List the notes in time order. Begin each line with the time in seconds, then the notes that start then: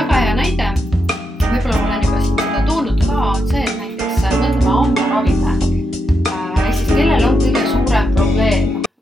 Already playing: F#3 B3 C#4 D4 A4
0.10 F1 F3 G#3 C4 D#4, kick, closed hi-hat
0.14 G4
0.44 closed hi-hat
0.76 muted fingered electric bass stroke, kick, closed hi-hat
0.93 F2, kick
1.09 cross-stick, closed hi-hat
1.40 F1 G#3 D#4 G4, kick, closed hi-hat
1.60 cross-stick
1.71 F#1 F#3 A3 C#4 E4, kick, closed hi-hat
1.76 G#4
1.93 muted fingered electric bass stroke
2.03 F#1 F#3 A3 C#4 E4, kick, cross-stick, closed hi-hat
2.08 G#4
2.24 closed hi-hat
2.38 A3 E4 G#4, cross-stick, closed hi-hat
2.57 G#1
2.70 closed hi-hat
2.89 G#1
3.00 G1 G3 A#3 D4 F4, kick, closed hi-hat
3.05 G4
3.11 A4
3.34 closed hi-hat
3.50 kick
3.66 cross-stick, closed hi-hat
3.99 A#3 F4 A4, muted fingered electric bass stroke, closed hi-hat
4.17 A#1, kick, cross-stick, closed hi-hat
4.29 B1 F#3 B3 C#4 D4 A4 C#5, closed hi-hat
4.33 A4
4.61 F#3 B3 C#4, kick, cross-stick, closed hi-hat
4.65 D4 A4
4.83 cross-stick
4.96 D4 A4 C#5, cross-stick, closed hi-hat
5.26 F1 F3 G#3 C4 D#4, kick, open hi-hat
5.30 G4
5.61 F1, closed hi-hat
5.93 muted fingered electric bass stroke, closed hi-hat
6.09 F2, kick
6.25 cross-stick, closed hi-hat
6.56 F1 G#3 D#4 G4, kick, closed hi-hat
6.76 cross-stick, closed hi-hat
6.87 F#1 F#3 A3 C#4 E4, kick, closed hi-hat
6.91 G#4
7.19 G#1 F#3 A3 C#4 E4, kick, cross-stick, closed hi-hat
7.23 F#4
7.40 cross-stick, closed hi-hat
7.54 A3 E4 G#4, cross-stick, closed hi-hat
7.73 F#1
7.87 G#1, closed hi-hat
8.06 G1
8.16 F#1 F#3 A3 C#4 E4, kick, crash
8.20 G#4
8.51 closed hi-hat